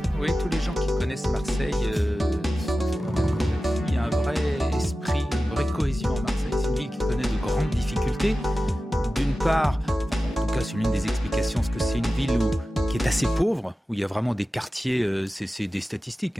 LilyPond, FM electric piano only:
\new Staff \with { instrumentName = "FM electric piano" } { \time 4/4 \key g \lydian \tempo 4 = 125 << { r1 | r1 | r2 r8 a''8 fis''8 e''8 | r1 |
r1 | r1 | r1 | } \\ { r8 <g' a' b'>16 r8. <g' a' b'>16 <g' a' b'>16 r8 <g' a' b'>16 r8. <g' a' b'>16 r16 | r8 <e' fis' d''>16 r8. <e' fis' d''>16 <e' fis' cis''>16 r8 <e' fis' d''>16 r8. <e' fis' d''>16 r16 | r8 <e' fis' d''>16 r8. <e' fis' d''>16 <e' fis' a'>16 r8 <e' fis' d''>16 r8. <e' fis' d''>16 r16 | r8 <g' a' b'>16 r8. <g' a' b'>16 <g' a' b'>16 r8 <g' a' b'>16 r8. <g' a' b'>16 r16 |
r8 <g' a' b'>16 r8. <g' a' b'>16 <g' a' b'>16 r8 <g' a' b'>16 r8. <g' a' b'>16 r16 | r8 <e' a' cis''>16 r8. <e' a' cis''>16 <e' a' cis''>16 r8 <e' a' cis''>16 r8. <e' a' cis''>16 r16 | r8 <e' a' cis''>16 r8. <e' a' cis''>16 <e' a' cis''>16 r8 <e' a' cis''>16 r8. <e' a' cis''>16 r16 | } >> }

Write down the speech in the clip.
Oui, tous les gens qui connaissent Marseille euh, sont, je crois, d'accord là-dessus. Il y a un vrai esprit, une vraie cohésion à Marseille. C'est une ville qui connaît de grandes difficultés. D'une part, enfin, en tout cas, c'est l'une des explications, ce que c'est une ville où qui est assez pauvre, où il y a vraiment des quartiers, euh, c'est des statistiques,